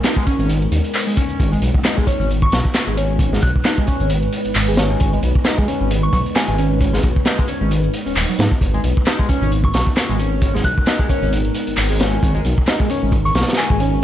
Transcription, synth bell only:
2.42 C#6
2.52 C#6
3.43 F#6
6.03 C#6
6.13 C#6
6.36 G#5
6.48 G#5
9.64 C#6
9.74 C#6
10.64 F#6
13.25 C#6
13.35 C#6
13.57 G#5
13.70 G#5

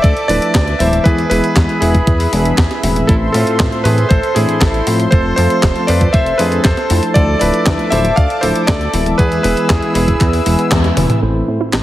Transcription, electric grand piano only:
0.02 A4 D5
0.28 B4 D5
0.79 C5 E5
1.04 G#4 B4
1.30 G#4 B4
1.80 E4 G#4
3.07 E4 A4
3.32 F4 A4
3.84 G#4 B4
4.09 A4 C5
4.35 E4 G#4
4.60 E4 A4
5.11 A4 C5
5.36 A4 C5
5.87 B4 D5
6.13 C5 E5
6.38 G#4 B4
6.64 A4 C5
7.14 A4 D5
7.39 B4 D5
7.90 C5 E5
8.16 D5 F5
8.41 A4 C5
8.67 A4 D5
9.18 G#4 B4
9.43 G#4 B4
9.69 E4 G#4
9.94 E4 G#4

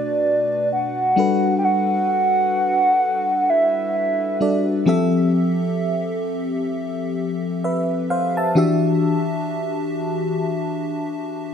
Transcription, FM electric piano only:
Already playing: B2 A3 D4 F#4 B4
1.16 G3 D4 F#4 A4 B4
4.40 G3 D4 F#4 A4 D5
4.86 F3 C4 G4 A4 E5
7.64 B4 E5
8.10 C5 F5
8.37 E5 A5
8.55 E3 D4 F#4 G4 E5

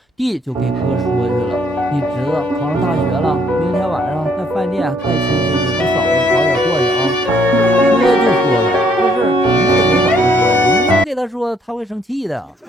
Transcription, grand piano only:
0.55 B1
0.80 F#2
1.05 F#4
1.29 B4
1.53 D5
1.77 F#5
2.02 D5
2.27 B4
2.50 D4
2.74 B1
2.97 F#2
3.23 F#4
3.48 B4
3.74 D5
3.98 F#5
4.25 D5
4.50 B4
4.78 D4
5.04 B1
5.28 F#2
5.54 D4
5.80 F#4
6.04 B4
6.30 F#4
6.55 B4
6.78 F#4
7.04 D4
7.28 A#1
7.53 A#2
7.78 C#4
8.02 F#4
8.27 C#5
8.51 F#4
8.74 C#5
8.97 F#4
9.21 C#4
9.44 B1
9.68 F#2
9.92 D4
10.17 F#4
10.41 B4
10.65 F#4
10.88 G2

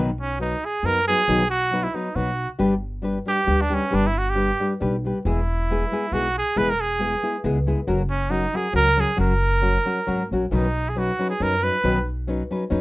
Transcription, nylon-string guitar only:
0.39 F#3 B3 D#4 B4
0.84 F#3 B3 D#4 B4
1.08 F#3 B3 D#4 B4
1.28 B2 D#3 F#3 B3 D#4 B4
1.71 F#3 B3 D#4 B4
1.94 F#3 B3 D#4 B4
2.15 F#3 B3 D#4 B4
2.59 G3 D4 G4 B4
3.02 G3 D4 G4 B4
3.25 G3 D4 G4 B4
3.46 G3 D4 G4 B4
3.69 G3 D4 G4 B4
3.91 G3 D4 G4 B4
4.35 G3 D4 G4 B4
4.60 G3 D4 G4 B4
4.80 G3 D4 G4 B4
5.04 G3 D4 G4 B4
5.25 E3 G#3 B3 E4 G#4
5.70 G#3 B3 E4 G#4
5.92 G#3 B3 E4 G#4
6.12 G#3 B3 E4 G#4
6.56 E3 G#3 B3 E4 G#4
6.99 G#3 B3 E4 G#4
7.23 G#3 B3 E4 G#4
7.44 G#3 B3 E4 G#4
7.66 G#3 B3 E4 G#4
7.87 F#3 C#4 F#4 A#4
8.30 F#3 C#4 F#4 A#4
8.53 F#3 C#4 F#4 A#4
8.73 F#3 C#4 F#4 A#4
8.96 F#3 C#4 F#4 A#4
9.17 F#3 C#4 F#4 A#4
9.62 F#3 C#4 F#4 A#4
9.85 F#3 C#4 F#4 A#4
10.07 F#3 C#4 F#4 A#4
10.32 F#3 C#4 F#4 A#4
10.51 B2 D#3 F#3 C#4 D#4 B4
10.96 F#3 C#4 D#4 B4
11.19 F#3 C#4 D#4 B4
11.40 F#3 C#4 D#4 B4
11.62 F#3 C#4 D#4 B4
11.83 B2 D#3 F#3 C#4 D#4 B4
12.27 F#3 C#4 D#4 B4
12.51 F#3 C#4 D#4 B4
12.70 F#3 C#4 D#4 B4

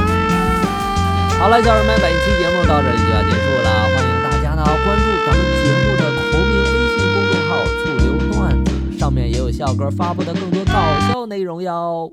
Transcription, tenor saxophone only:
0.00 A4
0.65 G4
1.32 A4
1.65 C5
2.66 A4
3.33 C5
4.00 A4
4.67 A4
5.34 C5
6.01 A#4
10.69 G4

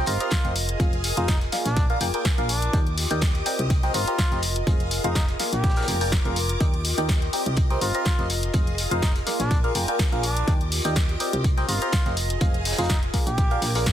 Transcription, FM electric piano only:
0.07 C4 G4 A#4 C5 D#5 A#5
0.20 C4 G4 A#4 C5 D#5 A#5
0.45 G4 A#4 C5 D#5 F5
0.80 F3 F4 G#4 C5 D#5 F5
1.17 F3 F4 G#4 C5 D#5 F5
1.52 A#3 F4 G#4 A#4 D5 F5
1.90 A#3 F4 G#4 A#4 D5 F5
2.01 A#3 F4 G#4 A#4 D5 G5
2.14 A#3 F4 G#4 A#4 D5 G5
2.38 A#3 F4 G#4 A#4 D5 F5
2.73 D#3 G4 A#4 D5 D#5 G5
3.11 D#3 G4 A#4 D5 D#5 G5
3.46 C4 G4 A#4 D5 D#5 G5
3.83 C4 G4 A#4 C5 D#5 G5
3.94 C4 G4 A#4 C5 D#5 A#5
4.08 C4 G4 A#4 C5 D#5 A#5
4.32 G4 A#4 C5 D#5 F5
4.67 F3 F4 G#4 C5 D#5 F5
5.04 F3 F4 G#4 C5 D#5 F5
5.40 A#3 F4 G#4 A#4 D5 F5
5.77 A#3 F4 G#4 A#4 D5 F5
5.88 A#3 F4 G#4 A#4 D5 G5
6.01 A#3 F4 G#4 A#4 D5 G5
6.25 A#3 F4 G#4 A#4 D5 F5
6.60 D#3 G4 A#4 D5 D#5 G5
6.98 D#3 G4 A#4 D5 D#5 G5
7.33 C4 G4 A#4 D5 D#5 G5
7.70 C4 G4 A#4 C5 D#5 G5
7.81 C4 G4 A#4 C5 D#5 A#5
7.95 C4 G4 A#4 C5 D#5 A#5
8.19 G4 A#4 C5 D#5 F5
8.54 F3 F4 G#4 C5 D#5 F5
8.91 F3 F4 G#4 C5 D#5 F5
9.27 A#3 F4 G#4 A#4 D5 F5
9.64 A#3 F4 G#4 A#4 D5 F5
9.75 A#3 F4 G#4 A#4 D5 G5
9.88 A#3 F4 G#4 A#4 D5 G5
10.12 A#3 F4 G#4 A#4 D5 F5
10.48 D#3 G4 A#4 D5 D#5 G5
10.85 D#3 G4 A#4 D5 D#5 G5
11.20 C4 G4 A#4 D5 D#5 G5
11.57 C4 G4 A#4 C5 D#5 G5
11.69 C4 G4 A#4 C5 D#5 A#5
11.82 C4 G4 A#4 C5 D#5 A#5
12.06 G4 A#4 C5 D#5 F5
12.41 F3 F4 G#4 C5 D#5 F5
12.79 F3 F4 G#4 C5 D#5 F5
13.14 A#3 F4 G#4 A#4 D5 F5
13.51 A#3 F4 G#4 A#4 D5 F5
13.75 A#3 F4 G#4 A#4 D5 F5

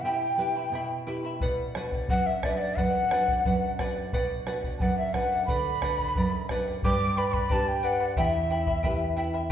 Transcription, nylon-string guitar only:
Already playing: E4 G4 B4
0.05 B2
0.37 E4 G4 B4
0.72 B2
1.07 E4 G4 B4
1.41 B2
1.75 D4 F#4 B4
2.10 F#2
2.44 D4 F#4 B4
2.78 F#2
3.11 D4 F#4 B4
3.45 F#2
3.79 D4 F#4 B4
4.13 B2
4.46 D4 F#4 B4
4.81 F#2
5.14 D4 F#4 B4
5.49 D3
5.82 D4 F#4 B4
6.17 F#2
6.50 D4 F#4 B4
6.85 G2
7.52 D4 G4 B4
8.18 E2
8.85 E4 G4 B4

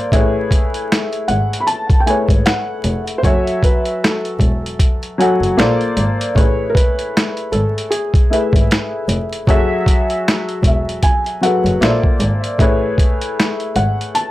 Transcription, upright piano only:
Already playing: A#3 F4 A4 C5 D5
0.12 A3 E4 G#4 B4 C#5
2.06 A3 E4 G#4 B4 C#5
3.24 F#3 F#4 A4 E5 G#5
5.18 F#3 F#4 A4 F#5 G#5
5.57 A#3 F4 A4 C5 D5
6.35 A3 E4 G#4 B4 C#5
8.30 A3 E4 G#4 B4 E5
9.47 F#3 F#4 G#4 A4 E5
11.41 F#3 F#4 G#4 A4 B4
11.81 A#3 F4 A4 C5 D5
12.59 A3 E4 G#4 B4 C#5

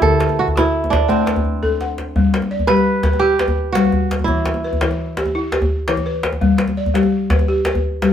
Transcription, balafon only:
Already playing: A5
0.01 D3
0.20 B4
0.56 F#4
1.08 A3 C5
1.26 B4
1.63 A4
1.81 F#5
2.16 G3
2.51 D5
2.69 G3 G4
3.05 B4
3.22 G4
3.40 B4
3.75 G3 B4
4.28 E3
4.64 B4
4.81 E3 E4
5.18 G4
5.35 E4
5.53 G4
5.88 E3 E4
6.06 B4
6.41 G3
6.77 D5
6.94 G3 G4
7.30 B4
7.48 G4
7.66 B4
8.02 G3 G4

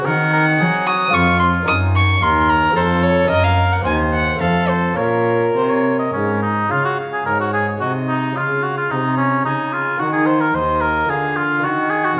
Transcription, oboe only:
0.05 A#4
0.33 A#4
0.60 G#4
0.87 F#4
1.13 F4
2.22 A#4
2.76 A4
3.29 A#4
3.84 C5
4.40 A4
4.97 C#5
5.56 C5
5.70 C#5
5.99 D#5
6.13 C#4
6.42 D#4
6.71 F4
6.85 F#4
7.13 G#4
7.26 A#4
7.40 F#4
7.54 G#4
7.80 F#4
8.08 D#4
8.37 F4
8.63 F#4
8.78 F4
8.91 D#4
9.17 C#4
9.45 D#4
9.73 F4
9.99 F#4
10.12 G#4
10.26 C5
10.41 A#4
10.55 C5
10.81 A#4
11.10 G#4
11.37 F4
11.64 F#4
11.91 G#4
12.05 F#4

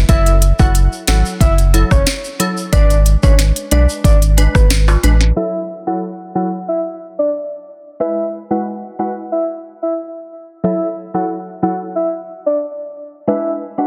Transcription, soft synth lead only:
0.09 E5
0.59 F#5
1.08 F#5
1.41 E5
1.91 C#5
2.72 D5
3.23 C#5
3.72 D5
4.05 D5
4.55 B4
5.37 E5
5.87 F#5
6.35 F#5
6.68 E5
7.19 D5
8.00 E5
8.51 F#5
8.99 F#5
9.32 E5
9.83 E5
10.64 E5
11.14 F#5
11.63 F#5
11.96 E5
12.46 D5
13.28 E5
13.78 F#5

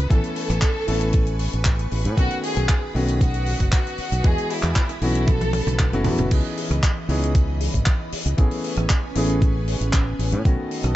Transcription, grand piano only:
0.09 E3 A3 B3 C#4 A4
0.87 E3 A3 B3 C#4 A4
2.17 D#3 A3 B3 C#4 F#4
2.94 D#3 A3 B3 C#4 F#4
4.24 E3 G#3 B3 F#4 D#5
5.02 E3 A3 B3 C#4 F#4
5.93 E3 A3 B3 C#4 F#4
6.06 E3 A3 B3 C#4 F#4
6.31 E3 B3 C#4 D#4 G#4
7.08 E3 B3 C#4 D#4 G#4
8.37 E3 A3 B3 C#4 G#4
9.15 E3 A3 B3 C#4 G#4
10.45 D#3 A3 B3 C#4 F#4

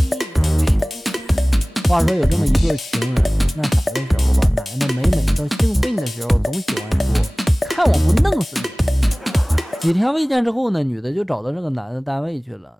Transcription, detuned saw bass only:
0.35 D#2
0.67 G#1
1.29 C2
1.52 G#1
1.99 D#2
2.23 D#1
2.31 G#2
2.46 D#1
2.55 F1
3.17 G#1
3.40 F1
4.10 C2
4.42 F1
5.04 G#1
5.27 F1
5.74 C2
6.30 G#1
6.92 C2
7.15 G#1
7.85 D#2
8.17 G#1
8.79 C2
9.03 G#1
9.50 D#2

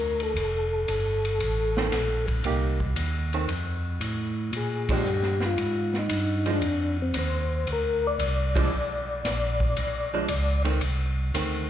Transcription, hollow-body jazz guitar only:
1.78 D#3 A3 C4
2.45 A#3 D#4 G4
3.34 D#3 A3 C4
4.90 F3 G#3 D4
6.46 F3 G#3 D4
8.56 F3 G#3 D4
10.14 F3 G#3 D4
10.65 D#3 A3 C4
11.34 D#3 A3 C4

